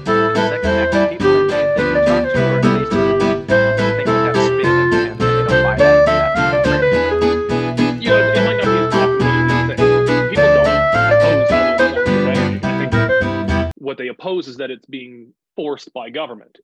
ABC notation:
X:1
M:4/4
L:1/16
Q:"Swing" 1/4=210
K:C
V:1 name="Clarinet"
A4 B4 c4 d2 z2 | G4 d4 B2 d4 c2 | B4 A4 G6 z2 | [K:Am] c4 B4 A4 G4 |
F6 z2 A4 c3 z | d4 e4 f2 d2 c2 B2- | B2 ^G8 z6 | c4 B4 A4 G4 |
E6 z2 ^G4 B3 z | d4 e4 f2 d6 | e4 c2 B8 z2 | [K:C] z4 _B2 c2 z8 |]
V:2 name="Steel-string acoustic guitar"
[E,G,CEA]2 z2 [E,G,CEA]2 z2 [E,G,CEA]2 z2 [E,G,CEA]2 z2 | [D,F,B,DG]2 z2 [D,F,B,DG]2 z2 [D,F,B,DG]2 z2 [D,F,B,DG]2 z2 | [C,G,B,EG]2 z2 [C,G,B,EG]2 z2 [C,G,B,EG]2 z2 [C,G,B,EG]2 z2 | [K:Am] [E,G,CEA]2 z2 [E,G,CEA]2 z2 [E,G,CEA]2 z2 [E,G,CEA]2 z2 |
[F,CDA]2 z2 [F,CDA]2 z2 [F,CDA]2 z2 [F,CDA]2 z2 | [D,F,CDA]2 z2 [D,F,CDA]2 z2 [D,F,CDA]2 z2 [D,F,CDA]2 z2 | [E,B,D^G]2 z2 [E,B,DG]2 z2 [E,B,DG]2 z2 [E,B,DG]2 z2 | [E,G,CEA]2 z2 [E,G,CEA]2 z2 [E,G,CEA]2 z2 [E,G,CEA]2 z2 |
[E,B,D^G]2 z2 [E,B,DG]2 z2 [E,B,DG]2 z2 [E,B,DG]2 z2 | [D,F,CDA]2 z2 [D,F,CDA]2 z2 [D,F,CDA]2 z2 [D,F,CDA]2 z2 | [E,B,D^G]2 z2 [E,B,DG]2 z2 [D,F,B,D=G]2 z2 [D,F,B,DG]2 z2 | [K:C] [C,G,B,EG]2 z2 [C,G,B,EG]2 z2 [C,G,B,EG]2 z2 [C,G,B,EG]2 z2 |]
V:3 name="Steel-string acoustic guitar"
[E,G,CEA]2 z2 [E,G,CEA]2 z2 [E,G,CEA]2 z2 [E,G,CEA]2 z2 | [D,F,B,DG]2 z2 [D,F,B,DG]2 z2 [D,F,B,DG]2 z2 [D,F,B,DG]2 z2 | [C,G,B,EG]2 z2 [C,G,B,EG]2 z2 [C,G,B,EG]2 z2 [C,G,B,EG]2 z2 | [K:Am] [E,G,CEA]2 z2 [E,G,CEA]2 z2 [E,G,CEA]2 z2 [E,G,CEA]2 z2 |
[F,CDA]2 z2 [F,CDA]2 z2 [F,CDA]2 z2 [F,CDA]2 z2 | [D,F,CDA]2 z2 [D,F,CDA]2 z2 [D,F,CDA]2 z2 [D,F,CDA]2 z2 | [E,B,D^GB]2 z2 [E,B,DGB]2 z2 [E,B,DGB]2 z2 [E,B,DGB]2 z2 | [E,G,CEA]2 z2 [E,G,CEA]2 z2 [E,G,CEA]2 z2 [E,G,CEA]2 z2 |
[E,B,D^GB]2 z2 [E,B,DGB]2 z2 [E,B,DGB]2 z2 [E,B,DGB]2 z2 | [D,F,CDA]2 z2 [D,F,CDA]2 z2 [D,F,CDA]2 z2 [D,F,CDA]2 z2 | [E,B,D^GB]2 z2 [E,B,DGB]2 z2 [D,F,B,D=G]2 z2 [D,F,B,DG]2 z2 | [K:C] z16 |]
V:4 name="Upright bass" clef=bass
A,,,8 E,,8 | G,,,8 D,,8 | C,,8 G,,,8 | [K:Am] A,,,8 E,,,8 |
F,,,4 A,,,4 B,,,4 C,,4 | D,,8 C,,4 D,,4 | E,,8 B,,,8 | A,,,8 E,,,8 |
E,,,8 B,,,8 | D,,8 A,,,8 | E,,8 G,,8 | [K:C] C,4 A,,2 z2 G,,4 E,,4 |]